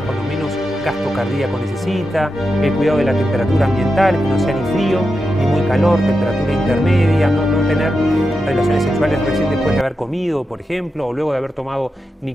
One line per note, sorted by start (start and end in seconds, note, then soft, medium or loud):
0.00 2.16 G2 soft
0.00 2.12 G2 soft
0.00 2.12 G3 soft
0.00 2.21 D4 soft
0.00 2.12 D4 soft
0.00 2.25 G4 soft
0.00 2.13 G4 soft
0.00 2.30 A#4 soft
0.04 0.40 G1 soft
0.04 2.13 A#4 soft
0.04 1.75 D5 medium
1.79 2.14 F3 medium
2.16 3.28 G2 soft
2.16 2.25 A3 soft
2.22 3.42 D4 soft
2.26 3.37 G4 soft
2.31 2.53 A#3 medium
2.31 2.53 G4 soft
2.31 3.47 A#4 soft
2.31 2.53 A#4 soft
2.31 3.43 D5 soft
2.35 2.85 G1 soft
2.35 2.86 G2 soft
2.35 2.89 G3 soft
2.35 2.89 D4 soft
2.35 4.56 G4 soft
2.35 2.54 A#4 soft
2.52 2.72 G3 medium
2.52 2.73 G4 soft
2.52 2.73 A#4 soft
2.52 2.73 D5 soft
2.70 2.91 A#3 medium
2.70 2.92 A#4 soft
2.74 2.93 G4 soft
2.91 3.42 G1 medium
2.91 3.41 G2 soft
2.91 3.47 G3 soft
2.91 3.29 A#3 medium
2.91 3.47 D4 soft
2.91 3.10 G4 soft
2.91 3.11 A#4 soft
2.91 3.11 D5 soft
3.09 3.28 G4 soft
3.09 3.27 A#4 soft
3.28 4.41 G2 soft
3.28 3.47 G3 medium
3.28 3.48 G4 soft
3.28 3.48 A#4 soft
3.28 3.48 D5 soft
3.34 4.54 E4 soft
3.38 5.62 G4 soft
3.46 3.97 G1 soft
3.46 3.97 G2 soft
3.46 4.00 G2 medium
3.46 4.58 G3 soft
3.46 3.83 C4 medium
3.46 3.65 E4 soft
3.46 4.60 E4 soft
3.46 3.64 G4 soft
3.46 4.60 E5 soft
3.46 3.65 G5 soft
3.66 3.86 E4 soft
3.66 3.85 G4 soft
3.66 3.85 E5 soft
3.84 3.93 C4 medium
3.84 4.04 E4 soft
3.84 4.04 G4 soft
3.84 4.04 G5 soft
4.03 4.54 G1 soft
4.03 4.53 G2 medium
4.03 4.41 D4 medium
4.03 4.23 E4 soft
4.03 4.22 G4 soft
4.03 4.23 E5 soft
4.22 4.40 E4 soft
4.22 4.40 G4 soft
4.22 4.40 G5 soft
4.41 5.53 G2 soft
4.41 4.60 C4 medium
4.41 4.60 E4 soft
4.41 4.60 G4 soft
4.41 4.60 E5 soft
4.47 5.57 D#4 soft
4.51 5.69 F4 soft
4.56 4.77 D#4 soft
4.56 5.76 F4 medium
4.56 5.71 A#4 soft
4.60 5.10 G1 soft
4.60 5.10 G2 soft
4.60 5.14 D#3 soft
4.60 4.97 A#3 medium
4.60 5.15 F4 soft
4.60 4.78 A#4 soft
4.60 6.52 D#5 soft
4.60 4.78 F5 soft
4.78 4.97 F4 soft
4.78 4.97 G4 soft
4.78 4.97 D#5 soft
4.97 5.16 A3 medium
4.97 5.16 D#4 soft
4.97 5.16 A#4 soft
4.97 5.16 F5 soft
5.15 5.66 G1 medium
5.15 5.66 G2 soft
5.15 5.69 D#3 soft
5.15 5.35 G3 medium
5.15 5.71 F4 soft
5.15 5.35 F4 soft
5.15 5.35 G4 soft
5.15 5.34 D#5 soft
5.33 5.52 A3 medium
5.33 5.52 D#4 soft
5.33 5.51 F5 soft
5.37 5.53 A#4 soft
5.53 6.63 G2 soft
5.53 5.72 A#3 medium
5.53 5.72 F4 soft
5.53 5.73 G4 soft
5.53 5.72 D#5 soft
5.58 6.78 D#4 soft
5.63 6.73 G4 soft
5.67 6.26 D#3 soft
5.67 6.25 C4 soft
5.67 6.83 C5 soft
5.67 5.89 G5 soft
5.72 6.22 G1 soft
5.72 6.22 G2 medium
5.72 6.24 G2 medium
5.72 6.26 G3 medium
5.72 5.89 D#4 soft
5.72 5.90 C5 soft
5.72 6.82 C5 soft
5.90 6.09 G4 soft
5.90 6.09 D#5 soft
5.90 6.10 D#5 soft
6.09 6.28 D#4 soft
6.09 6.28 C5 soft
6.09 6.28 G5 soft
6.26 6.77 G1 medium
6.26 6.77 G2 medium
6.26 6.82 D#3 soft
6.26 6.65 G3 medium
6.26 6.82 C4 soft
6.26 6.47 G4 soft
6.26 6.46 D#5 soft
6.26 6.47 D#5 soft
6.46 6.64 D#4 soft
6.46 6.64 C5 soft
6.46 6.64 G5 soft
6.64 7.76 G2 soft
6.64 6.84 A#3 medium
6.64 6.84 G4 soft
6.64 6.83 D#5 soft
6.64 6.84 D#5 soft
6.69 7.89 D4 soft
6.74 7.85 G4 soft
6.78 7.01 C4 medium
6.78 7.89 A#4 soft
6.83 7.33 G1 medium
6.83 7.33 G2 medium
6.83 7.35 G2 medium
6.83 7.38 D3 soft
6.83 7.38 A#3 soft
6.83 7.01 D4 soft
6.83 8.74 A#4 medium
6.83 7.01 A#4 soft
6.83 7.92 D5 soft
6.83 7.01 G5 soft
7.01 7.20 A#3 medium
7.01 7.21 G4 soft
7.01 7.21 D5 soft
7.20 7.38 D4 medium
7.20 7.39 D4 soft
7.20 7.40 A#4 soft
7.20 7.39 G5 soft
7.38 7.88 G1 medium
7.38 7.89 G2 medium
7.38 7.94 D3 medium
7.38 7.94 A#3 medium
7.38 7.76 D4 medium
7.38 7.57 G4 soft
7.38 7.58 G4 soft
7.38 7.58 D5 soft
7.57 7.75 D4 soft
7.57 7.76 A#4 soft
7.57 7.75 G5 soft
7.76 8.87 G2 medium
7.76 7.95 A#3 medium
7.76 7.95 G4 soft
7.76 7.95 D5 soft
7.81 9.00 F4 soft
7.86 8.96 G4 soft
7.90 8.30 D#4 medium
7.90 8.11 F4 soft
7.90 9.05 A#4 soft
7.95 8.44 G1 medium
7.95 8.47 G2 medium
7.95 8.44 G2 medium
7.95 8.35 F3 medium
7.95 8.35 A#3 medium
7.95 8.12 A#4 soft
7.95 8.13 D#5 soft
7.95 9.06 F5 medium
8.12 8.33 F4 soft
8.12 8.31 G4 soft
8.12 8.32 F5 soft
8.31 8.40 D#4 medium
8.31 8.50 F4 soft
8.31 8.51 A#4 soft
8.31 8.51 D#5 soft
8.50 9.00 G1 medium
8.50 9.00 G2 medium
8.50 9.06 F3 medium
8.50 9.05 A#3 soft
8.50 8.69 F4 soft
8.50 8.87 F4 medium
8.50 8.69 G4 soft
8.50 8.70 F5 soft
8.69 8.86 F4 soft
8.69 8.87 A#4 soft
8.69 8.87 D#5 soft
8.87 9.81 G2 medium
8.87 9.06 D#4 medium
8.87 9.07 F4 soft
8.87 9.06 G4 medium
8.87 9.06 F5 medium
8.92 9.81 D#4 soft
8.97 9.81 G4 soft
9.01 9.81 C5 soft
9.01 9.23 C5 medium
9.05 9.55 G1 medium
9.05 9.55 G2 medium
9.05 9.81 D#3 medium
9.05 9.81 C4 medium
9.05 9.43 D4 medium
9.05 9.23 D#4 medium
9.05 9.81 C5 medium
9.05 9.81 D#5 medium
9.05 9.24 G5 soft
9.23 9.42 G4 soft
9.23 9.43 D#5 soft
9.43 9.61 C4 medium
9.43 9.62 D#4 soft
9.43 9.62 C5 soft
9.43 9.62 G5 soft
9.61 9.81 G1 medium
9.61 9.81 G2 medium
9.61 9.80 A#3 medium
9.61 9.80 G4 medium
9.61 9.80 D#5 medium